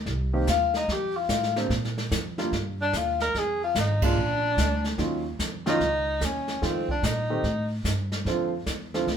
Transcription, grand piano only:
0.33 D#3 A#3 C4 G4
1.56 D3 G3 A#3 C4
2.38 D3 G3 A#3 F4
4.02 D3 G#3 A#3 F4
4.98 D#3 F#3 C#4 F4
5.66 D#3 F#3 C#4 F4
6.62 D#3 A3 C4 F4
7.30 D#3 A3 C4 G4
8.27 D3 F3 A3 C4 F4
8.94 D3 F3 A3 C4 F4

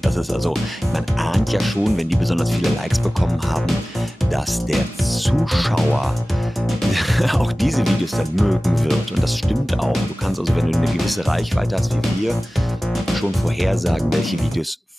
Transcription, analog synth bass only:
0.04 A#1
0.29 A#1
0.55 A#1
0.82 A#1
1.08 A#1
1.34 A#1
1.47 A#1
1.60 A#1
1.86 A#1
2.12 A#1
2.38 A#1
2.64 A#1
2.90 A#1
3.17 A#1
3.43 A#1
3.56 A#1
3.69 A#1
3.95 A#1
4.21 A#1
4.47 A#1
4.73 A#1
4.99 A#1
5.25 A#1
5.51 F2
5.65 A#1
5.78 A#1
6.04 A#1
6.30 A#1
6.56 A#1
6.82 A#1
7.08 A#1
7.34 A#1
7.60 A#1
7.73 A#1
7.86 A#1
8.12 A#1
8.38 A#1
8.65 A#1
8.90 A#1
9.17 A#1
9.43 A#1
9.69 A#1
9.82 A#1
9.95 A#1
10.21 A#1
10.47 A#1
10.73 A#1
10.99 A#1
11.25 A#1
11.51 A#1
11.78 A#1
11.90 A#1
12.03 A#1
12.29 A#1
12.56 A#1
12.82 A#1
13.08 A#1
13.34 A#1
13.60 A#1
13.86 F2
13.99 A#1
14.12 A#2
14.38 A#1

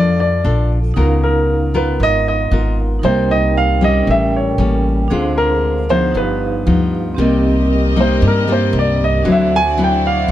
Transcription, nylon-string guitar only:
Already playing: F3 D4 F4 A4
0.44 D4 F4 A4
0.96 C#3 B3 F4 A#4
1.74 B3 F4 A#4
2.00 G#2
2.52 B3 F4 A#4
3.03 C3 G3 A#3 D#4
3.81 G3 C#4
4.07 A2
4.59 G3 A#3 C#4
5.10 D3 G#3 C4 F4
5.89 F3 B3 D#4
6.14 G2
6.67 F3 B3 D#4
7.18 C3 G3 A#3 D#4
7.96 G3 A#3 D#4
8.21 G2
8.48 G3 A#3 D#4
9.25 D3 F#3 C4 E4
9.78 F#3 C4 E4

